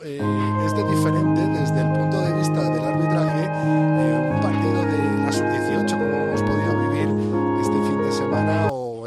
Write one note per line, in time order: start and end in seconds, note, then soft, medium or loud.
0.19 2.22 G#2 soft
0.19 0.73 F3 soft
0.19 1.25 D#4 soft
0.19 1.19 C5 soft
0.19 1.21 C6 soft
0.54 1.10 C5 soft
0.72 1.23 D#3 soft
0.88 1.44 D#3 soft
1.22 3.31 G#3 soft
1.22 2.28 C4 soft
1.22 1.78 D#4 soft
1.22 2.27 C5 soft
1.22 1.74 G#5 soft
1.57 2.12 D#3 soft
1.75 6.36 G#5 soft
1.91 2.46 C5 soft
2.24 2.80 D#3 soft
2.24 2.78 F4 soft
2.24 3.30 D#5 soft
2.59 3.15 C5 soft
2.77 4.31 D#4 soft
2.94 3.49 D#3 soft
3.28 4.31 G3 soft
3.28 3.83 D#4 soft
3.28 3.79 C5 soft
3.63 4.18 D#3 soft
3.79 4.33 C5 soft
3.96 4.31 C5 soft
4.30 6.29 G#2 soft
4.30 5.32 F3 soft
4.30 5.35 C#4 soft
4.30 4.84 C#5 soft
4.64 5.20 A#4 soft
4.83 5.35 A#4 soft
4.99 5.54 G#3 soft
5.33 5.83 D#3 soft
5.33 6.33 C4 soft
5.33 5.88 F4 soft
5.33 6.35 C5 soft
5.68 6.21 G#3 soft
5.84 7.03 C#3 soft
6.00 6.53 A#4 soft
6.32 8.28 G#2 soft
6.32 6.82 A#3 soft
6.32 7.05 C#5 soft
6.32 7.06 A#5 soft
6.66 7.19 F4 soft
6.81 7.14 D#4 soft
7.00 7.53 G#3 soft
7.31 8.33 F3 soft
7.31 7.78 C#4 soft
7.31 7.86 F4 soft
7.31 8.28 C#5 soft
7.31 8.33 A#5 soft
7.66 8.18 G#3 soft
7.81 8.32 C#4 soft
7.99 8.32 A#4 soft
8.30 8.69 G#2 soft
8.30 8.69 D#3 soft
8.30 8.69 D#4 soft
8.30 8.69 C5 soft
8.30 8.69 G#5 soft
8.64 8.69 G#4 soft